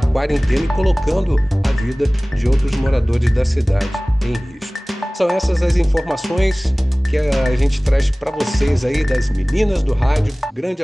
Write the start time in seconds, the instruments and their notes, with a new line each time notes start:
0.02 analog synth bass D#2, kick, closed hi-hat
0.29 analog synth bass F#1, snare, high woodblock
0.34 snare, closed hi-hat, high woodblock
0.38 snare
0.43 kick, snare, closed hi-hat, high woodblock
0.47 snare, high woodblock
0.52 snare
0.56 snare, closed hi-hat
0.70 cowbell
0.84 kick, high woodblock
0.97 closed hi-hat, cowbell
1.11 analog synth bass G1, closed hi-hat
1.31 kick
1.38 high woodblock
1.51 analog synth bass G2, closed hi-hat
1.65 kick, snare, closed hi-hat
1.78 high woodblock
1.92 closed hi-hat
2.05 kick, snare, closed hi-hat
2.14 snare
2.19 closed hi-hat
2.23 snare
2.32 analog synth bass G1, high woodblock
2.46 analog synth bass G1, kick, closed hi-hat
2.52 snare, closed hi-hat
2.59 closed hi-hat
2.68 closed hi-hat
2.73 snare, closed hi-hat
2.77 closed hi-hat
2.86 analog synth bass D2, kick, high woodblock
3.13 closed hi-hat
3.27 kick, closed hi-hat, high woodblock
3.61 closed hi-hat
3.67 analog synth bass G2, kick, closed hi-hat
3.81 snare, closed hi-hat, high woodblock
3.94 cowbell
4.08 kick
4.21 snare, closed hi-hat
4.35 closed hi-hat, high woodblock
4.62 snare, closed hi-hat
4.69 closed hi-hat
4.75 closed hi-hat, high woodblock
4.78 closed hi-hat
4.87 snare, closed hi-hat
4.89 closed hi-hat
5.02 cowbell
5.16 closed hi-hat
5.29 closed hi-hat, cowbell, high woodblock
5.43 analog synth bass C2, closed hi-hat
5.57 closed hi-hat, high woodblock
5.70 kick, closed hi-hat
5.84 analog synth bass G1, closed hi-hat
5.97 closed hi-hat, high woodblock
6.11 closed hi-hat, cowbell
6.24 snare, closed hi-hat
6.38 kick, closed hi-hat
6.51 closed hi-hat, high woodblock
6.65 analog synth bass C2, closed hi-hat
6.78 analog synth bass C2, closed hi-hat
6.92 closed hi-hat
7.05 closed hi-hat, high woodblock
7.19 analog synth bass G1, closed hi-hat
7.23 closed hi-hat
7.28 closed hi-hat
7.32 snare, closed hi-hat
7.41 closed hi-hat
7.46 closed hi-hat, high woodblock
7.59 kick, closed hi-hat
7.63 closed hi-hat
7.66 closed hi-hat
7.69 closed hi-hat
7.73 closed hi-hat
7.76 closed hi-hat
7.79 closed hi-hat
7.83 closed hi-hat
7.86 kick, closed hi-hat
8.00 analog synth bass G1, closed hi-hat, high woodblock
8.13 closed hi-hat
8.27 closed hi-hat, cowbell
8.34 cowbell
8.40 snare, closed hi-hat, cowbell
8.47 snare, cowbell
8.54 kick, snare, closed hi-hat, high woodblock
8.61 snare
8.67 analog synth bass F2, closed hi-hat
8.81 closed hi-hat
8.94 analog synth bass G1, closed hi-hat, high woodblock
8.98 high woodblock
9.01 high woodblock
9.05 closed hi-hat, high woodblock
9.08 high woodblock
9.11 closed hi-hat, high woodblock
9.15 high woodblock
9.18 high woodblock
9.35 closed hi-hat
9.48 closed hi-hat, high woodblock
9.75 analog synth bass G#1, closed hi-hat
9.89 closed hi-hat
10.02 kick, high woodblock
10.16 analog synth bass G#2, closed hi-hat
10.29 closed hi-hat
10.32 closed hi-hat
10.34 closed hi-hat
10.36 closed hi-hat
10.39 closed hi-hat
10.41 closed hi-hat
10.43 closed hi-hat, cowbell